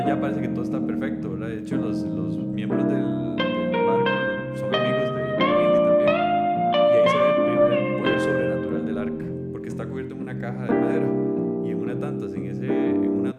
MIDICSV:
0, 0, Header, 1, 4, 480
1, 0, Start_track
1, 0, Tempo, 665188
1, 35, Time_signature, 4, 2, 24, 8
1, 9609, End_track
2, 0, Start_track
2, 0, Title_t, "Electric slide guitar"
2, 0, Program_c, 0, 29
2, 2451, Note_on_c, 0, 72, 76
2, 2691, Note_off_c, 0, 72, 0
2, 2696, Note_on_c, 0, 70, 74
2, 2928, Note_off_c, 0, 70, 0
2, 2931, Note_on_c, 0, 72, 79
2, 3418, Note_off_c, 0, 72, 0
2, 3419, Note_on_c, 0, 75, 90
2, 3899, Note_off_c, 0, 75, 0
2, 3902, Note_on_c, 0, 74, 91
2, 4384, Note_off_c, 0, 74, 0
2, 4384, Note_on_c, 0, 77, 91
2, 4864, Note_on_c, 0, 74, 98
2, 4865, Note_off_c, 0, 77, 0
2, 5075, Note_off_c, 0, 74, 0
2, 5096, Note_on_c, 0, 74, 93
2, 5609, Note_off_c, 0, 74, 0
2, 5609, Note_on_c, 0, 72, 93
2, 5819, Note_off_c, 0, 72, 0
2, 5819, Note_on_c, 0, 72, 80
2, 6260, Note_off_c, 0, 72, 0
2, 9609, End_track
3, 0, Start_track
3, 0, Title_t, "Reed electric piano"
3, 0, Program_c, 1, 4
3, 22, Note_on_c, 1, 55, 60
3, 31, Note_on_c, 1, 57, 63
3, 39, Note_on_c, 1, 60, 60
3, 43, Note_on_c, 1, 63, 71
3, 1205, Note_off_c, 1, 55, 0
3, 1209, Note_off_c, 1, 57, 0
3, 1214, Note_off_c, 1, 60, 0
3, 1215, Note_off_c, 1, 63, 0
3, 1235, Note_on_c, 1, 55, 54
3, 1238, Note_on_c, 1, 57, 50
3, 1245, Note_on_c, 1, 60, 48
3, 1246, Note_on_c, 1, 63, 58
3, 1939, Note_off_c, 1, 55, 0
3, 1947, Note_on_c, 1, 55, 74
3, 1953, Note_on_c, 1, 58, 70
3, 1957, Note_off_c, 1, 57, 0
3, 1960, Note_on_c, 1, 62, 68
3, 1961, Note_off_c, 1, 60, 0
3, 1961, Note_off_c, 1, 63, 0
3, 1967, Note_on_c, 1, 64, 83
3, 3364, Note_off_c, 1, 55, 0
3, 3367, Note_off_c, 1, 58, 0
3, 3370, Note_off_c, 1, 62, 0
3, 3374, Note_off_c, 1, 64, 0
3, 3394, Note_on_c, 1, 55, 50
3, 3398, Note_on_c, 1, 50, 45
3, 3398, Note_on_c, 1, 58, 48
3, 3404, Note_on_c, 1, 67, 55
3, 3872, Note_on_c, 1, 56, 63
3, 3876, Note_off_c, 1, 55, 0
3, 3878, Note_off_c, 1, 50, 0
3, 3878, Note_off_c, 1, 58, 0
3, 3881, Note_off_c, 1, 67, 0
3, 3881, Note_on_c, 1, 60, 60
3, 3886, Note_on_c, 1, 62, 61
3, 3893, Note_on_c, 1, 65, 67
3, 5287, Note_off_c, 1, 56, 0
3, 5291, Note_off_c, 1, 60, 0
3, 5294, Note_off_c, 1, 62, 0
3, 5298, Note_off_c, 1, 65, 0
3, 5312, Note_on_c, 1, 56, 49
3, 5315, Note_on_c, 1, 60, 46
3, 5320, Note_on_c, 1, 62, 46
3, 5321, Note_on_c, 1, 65, 53
3, 5792, Note_off_c, 1, 60, 0
3, 5794, Note_on_c, 1, 57, 62
3, 5795, Note_off_c, 1, 56, 0
3, 5799, Note_off_c, 1, 62, 0
3, 5800, Note_off_c, 1, 65, 0
3, 5800, Note_on_c, 1, 60, 64
3, 5807, Note_on_c, 1, 63, 62
3, 5817, Note_on_c, 1, 67, 68
3, 7688, Note_off_c, 1, 57, 0
3, 7691, Note_off_c, 1, 60, 0
3, 7694, Note_off_c, 1, 63, 0
3, 7699, Note_off_c, 1, 67, 0
3, 7713, Note_on_c, 1, 58, 81
3, 7720, Note_on_c, 1, 62, 73
3, 7729, Note_on_c, 1, 64, 71
3, 7735, Note_on_c, 1, 67, 89
3, 9127, Note_off_c, 1, 58, 0
3, 9130, Note_off_c, 1, 62, 0
3, 9135, Note_off_c, 1, 64, 0
3, 9138, Note_off_c, 1, 67, 0
3, 9152, Note_on_c, 1, 58, 59
3, 9158, Note_on_c, 1, 62, 54
3, 9163, Note_on_c, 1, 64, 55
3, 9165, Note_on_c, 1, 67, 61
3, 9609, Note_off_c, 1, 58, 0
3, 9609, Note_off_c, 1, 62, 0
3, 9609, Note_off_c, 1, 64, 0
3, 9609, Note_off_c, 1, 67, 0
3, 9609, End_track
4, 0, Start_track
4, 0, Title_t, "Fingered electric bass"
4, 0, Program_c, 2, 33
4, 34, Note_on_c, 2, 29, 97
4, 418, Note_off_c, 2, 29, 0
4, 516, Note_on_c, 2, 39, 85
4, 806, Note_off_c, 2, 39, 0
4, 879, Note_on_c, 2, 29, 85
4, 1071, Note_off_c, 2, 29, 0
4, 1235, Note_on_c, 2, 29, 87
4, 1427, Note_off_c, 2, 29, 0
4, 1478, Note_on_c, 2, 33, 74
4, 1693, Note_off_c, 2, 33, 0
4, 1718, Note_on_c, 2, 36, 79
4, 1933, Note_off_c, 2, 36, 0
4, 1959, Note_on_c, 2, 36, 102
4, 2341, Note_off_c, 2, 36, 0
4, 2436, Note_on_c, 2, 34, 88
4, 2727, Note_off_c, 2, 34, 0
4, 2804, Note_on_c, 2, 36, 87
4, 2994, Note_off_c, 2, 36, 0
4, 3156, Note_on_c, 2, 36, 86
4, 3348, Note_off_c, 2, 36, 0
4, 3523, Note_on_c, 2, 36, 88
4, 3807, Note_off_c, 2, 36, 0
4, 3882, Note_on_c, 2, 34, 103
4, 4264, Note_off_c, 2, 34, 0
4, 4359, Note_on_c, 2, 32, 94
4, 4650, Note_off_c, 2, 32, 0
4, 4729, Note_on_c, 2, 34, 92
4, 4918, Note_off_c, 2, 34, 0
4, 5080, Note_on_c, 2, 34, 94
4, 5271, Note_off_c, 2, 34, 0
4, 5449, Note_on_c, 2, 36, 92
4, 5731, Note_off_c, 2, 36, 0
4, 5799, Note_on_c, 2, 29, 112
4, 6182, Note_off_c, 2, 29, 0
4, 6284, Note_on_c, 2, 39, 83
4, 6573, Note_off_c, 2, 39, 0
4, 6649, Note_on_c, 2, 29, 97
4, 6839, Note_off_c, 2, 29, 0
4, 6999, Note_on_c, 2, 29, 95
4, 7191, Note_off_c, 2, 29, 0
4, 7363, Note_on_c, 2, 36, 90
4, 7647, Note_off_c, 2, 36, 0
4, 7723, Note_on_c, 2, 36, 111
4, 8105, Note_off_c, 2, 36, 0
4, 8202, Note_on_c, 2, 34, 88
4, 8491, Note_off_c, 2, 34, 0
4, 8562, Note_on_c, 2, 36, 93
4, 8754, Note_off_c, 2, 36, 0
4, 8923, Note_on_c, 2, 36, 92
4, 9112, Note_off_c, 2, 36, 0
4, 9285, Note_on_c, 2, 43, 91
4, 9568, Note_off_c, 2, 43, 0
4, 9609, End_track
0, 0, End_of_file